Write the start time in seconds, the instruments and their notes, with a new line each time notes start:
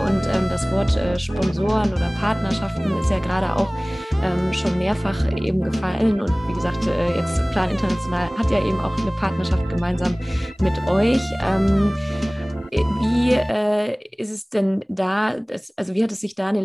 Already playing: fingered electric bass E1, tonewheel organ G#3 B3 D4 G4, harmonica G#5
0.07 harmonica E5, ride
0.22 snare
0.34 snare, ride
0.61 fingered electric bass B1, tonewheel organ G#3 B3 D4 E4, ride
0.88 fingered electric bass E1, kick, ride
1.15 ride
1.28 tonewheel organ G#3 B3 D4 G#4
1.42 fingered electric bass D2, snare, ride
1.55 tonewheel organ G#3 B3 D4 G4
1.68 fingered electric bass B1, snare, ride
1.84 snare
1.95 fingered electric bass A1, tonewheel organ B3 C4 E4 G4, harmonica G5, kick, closed hi-hat
2.24 harmonica E5, closed hi-hat
2.39 snare
2.50 harmonica E5, snare, closed hi-hat
2.75 fingered electric bass E2, tonewheel organ A3 C4 E4 G4, closed hi-hat
2.79 harmonica C5
3.04 fingered electric bass A1, kick, closed hi-hat
3.31 harmonica B4, closed hi-hat
3.44 tonewheel organ B3 C4 E4 G4
3.58 snare, closed hi-hat
3.71 tonewheel organ B3 C4 E4 A4, harmonica A4
3.85 harmonica A4, closed hi-hat
4.00 muted fingered electric bass stroke
4.10 fingered electric bass D2, tonewheel organ A3 C4 E4 F4, harmonica A4, kick, closed hi-hat
4.39 closed hi-hat
4.66 snare, closed hi-hat
4.92 fingered electric bass A1, tonewheel organ A3 C4 E4 F4, closed hi-hat
5.20 fingered electric bass D2, kick, closed hi-hat
5.47 closed hi-hat
5.60 tonewheel organ A3 C4 E4 G4
5.73 snare, closed hi-hat
5.87 tonewheel organ A3 C4 E4 G4
6.00 closed hi-hat
6.15 muted fingered electric bass stroke
6.26 fingered electric bass A1, tonewheel organ A3 C4 E4 G4, harmonica B4, kick, closed hi-hat
6.55 harmonica C5, closed hi-hat
6.82 snare, closed hi-hat
7.07 fingered electric bass E2, tonewheel organ B3 C4 E4 G4, harmonica E5, closed hi-hat
7.36 fingered electric bass A1, kick, closed hi-hat
7.63 harmonica C5, closed hi-hat
7.76 tonewheel organ B3 C4 E4 G4
7.89 snare, closed hi-hat
8.03 tonewheel organ B3 C4 E4 G4
8.16 harmonica C5, closed hi-hat
8.43 fingered electric bass A1, tonewheel organ A3 C4 E4 A4, kick, closed hi-hat
8.58 snare
8.70 closed hi-hat
8.97 snare, closed hi-hat
9.23 fingered electric bass E2, tonewheel organ A3 C4 E4 A4, closed hi-hat
9.51 fingered electric bass A1, kick, closed hi-hat
9.78 tonewheel organ A5, snare, closed hi-hat
9.93 tonewheel organ B3 C4 E4 G4
10.05 tonewheel organ E5, snare, closed hi-hat
10.19 tonewheel organ B3 C4 E4 A4
10.32 kick, closed hi-hat
10.48 muted fingered electric bass stroke
10.59 fingered electric bass D2, tonewheel organ A3 C4 E4 F4, kick, closed hi-hat
10.63 harmonica A5
10.74 snare
10.87 harmonica F5, closed hi-hat
11.02 snare
11.14 harmonica F5, snare, closed hi-hat
11.40 fingered electric bass A1, tonewheel organ A3 C4 E4 G4, harmonica E5, closed hi-hat
11.68 fingered electric bass D2, kick, closed hi-hat
11.83 harmonica D5
11.95 harmonica D5, closed hi-hat
12.08 tonewheel organ A3 C4 E4 F4
12.22 snare, closed hi-hat
12.35 tonewheel organ A3 C4 E4 F4
12.50 closed hi-hat
12.64 muted fingered electric bass stroke
12.75 fingered electric bass D2, tonewheel organ A3 C4 E4 F4, harmonica B5, kick, closed hi-hat
13.04 harmonica A5, closed hi-hat
13.31 harmonica A5, snare, closed hi-hat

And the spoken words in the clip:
und ähm, das Wort äh, Sponsoren oder Partnerschaften ist ja gerade auch ähm, schon mehrfach eben gefallen. Und wie gesagt, äh, jetzt Plan International hat ja eben auch eine Partnerschaft gemeinsam mit euch. Ähm, wie äh, ist es denn da, das, also wie hat es sich da in den